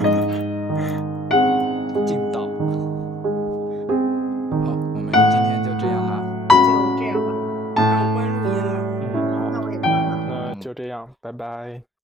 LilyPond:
<<
  \new Staff \with { instrumentName = "Grand piano" } { \time 4/4 \key aes \mixolydian \tempo 4 = 47 ees''4 ges''2. | \key a \lydian fis''4 b''4 a''4. g''8 | }
  \new Staff \with { instrumentName = "Grand piano" } { \clef bass \time 4/4 \key aes \mixolydian aes,8 ees8 <c' aes'>8 aes8 ees8 aes8 <c' aes'>8 ees8 | \key a \lydian a,8 fis8 <cis' fis'>8 a8 a,8 g8 <cis' e'>8 e8 | }
>>